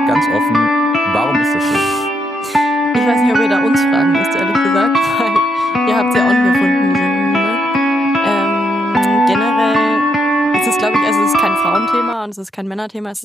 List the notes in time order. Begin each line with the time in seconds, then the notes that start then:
Already playing: C#4 A5
0.15 D4 B5
0.55 D4 D6
0.95 E4
1.35 D4
1.75 G4
2.55 D4 A5
2.95 B3
3.35 C#4 F#6
3.74 C#4
4.15 E4
4.55 C#4 E6
4.95 E4 C#6
5.36 C#6
5.75 B3
6.15 B3 A6
6.55 C#4
6.95 C#4
7.35 E4
7.75 C#4
8.15 E4
8.95 B3 A5
9.35 C#4
9.74 D4 C#6
10.14 D4
10.54 F#4
10.94 D4 C#6
11.35 E4 D6
11.75 E6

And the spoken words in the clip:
ganz offen, warum ist das so? Ich weiß nicht, ob ihr da uns fragen müsst, ehrlich gesagt, weil ihr habt ja auch nicht erfunden, die Synonyme. Ähm, generell ist es, glaube ich, also es ist kein Frauenthema und es ist kein Männerthema, es